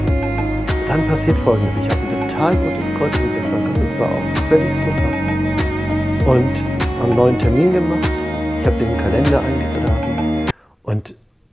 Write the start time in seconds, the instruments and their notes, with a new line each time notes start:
Already playing: double bass section G#1, string quartet D#3 F#3 G#3 C#4
0.05 felt piano C#4, cello F4, kick, shaker
0.23 low woodblock
0.38 felt piano D#4, low woodblock, shaker
0.53 shaker
0.67 cello D#4, felt piano F#4, kick, clap, shaker
0.99 felt piano D#4, shaker
1.15 shaker
1.28 felt piano B3, cello C#4, kick, shaker
1.45 felt piano C#4
1.61 shaker
1.76 felt piano C#4, shaker
1.90 cello F#4, kick, clap, shaker
2.06 felt piano C#4
2.21 low woodblock, shaker
2.37 felt piano D#4, shaker
2.51 double bass section F#1, felt piano C#4, cello F4, kick, shaker
2.81 cello D#4, felt piano D#4, shaker
2.98 shaker
3.14 felt piano F#4, kick, clap, shaker
3.42 cello C#4, felt piano D#4, shaker
3.60 shaker
3.74 felt piano A#3, cello D#4, kick, shaker
3.90 felt piano C#4
4.06 shaker
4.21 felt piano C#4, shaker
4.36 kick, clap, shaker
4.52 felt piano C#4
4.67 shaker
4.82 felt piano D#4, shaker
4.98 felt piano C#4, kick, shaker
5.13 low woodblock
5.28 felt piano D#4, low woodblock, shaker
5.44 shaker
5.59 felt piano F#4, kick, clap, shaker
5.89 felt piano D#4, shaker
6.05 shaker
6.20 felt piano A#3, kick, shaker
6.35 felt piano C#4
6.51 shaker
6.66 felt piano C#4, shaker
6.79 cello F#4, kick, clap, shaker
6.97 felt piano C#4
7.12 low woodblock, shaker
7.27 felt piano D#4, shaker
7.41 double bass section D#2, string quartet D#3, felt piano C#4, cello F4, kick, shaker
7.72 cello D#4, felt piano D#4, shaker
7.89 shaker
8.04 felt piano F#4, kick, clap, shaker
8.20 string quartet F5
8.34 felt piano D#4, shaker
8.50 shaker
8.63 felt piano A#3, cello C#4, kick, shaker
8.80 felt piano C#4
8.94 cello D#4, shaker
9.10 felt piano C#4, shaker
9.26 kick, clap, shaker
9.41 felt piano C#4
9.57 shaker
9.72 felt piano D#4, shaker
9.86 cello C#4, felt piano C#4, kick, shaker
10.03 low woodblock
10.17 cello A#3, felt piano D#4, low woodblock, shaker
10.33 shaker